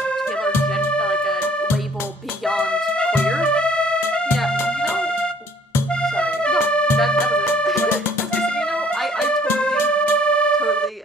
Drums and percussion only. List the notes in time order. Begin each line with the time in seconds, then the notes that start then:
0.27 riq
0.55 riq, darbuka dum
0.83 riq
1.42 riq, darbuka tek
1.70 riq, darbuka dum
2.00 riq, darbuka tek
2.29 riq, darbuka tek
2.58 riq, darbuka ka
2.88 riq
3.15 riq, darbuka dum
3.46 riq
4.03 riq
4.31 riq, darbuka dum
4.59 riq, darbuka tek
4.87 riq, darbuka tek
5.18 riq, darbuka ka
5.47 riq
5.75 riq, darbuka dum
6.33 riq
6.61 riq, darbuka tek
6.90 riq, darbuka dum
7.18 riq, darbuka tek
7.47 riq, darbuka tek
7.76 riq, darbuka tek
7.91 riq, darbuka ka
8.06 riq, darbuka tek
8.18 riq, darbuka ka
8.33 riq
8.93 riq
9.21 riq
9.50 riq
9.80 riq
10.08 riq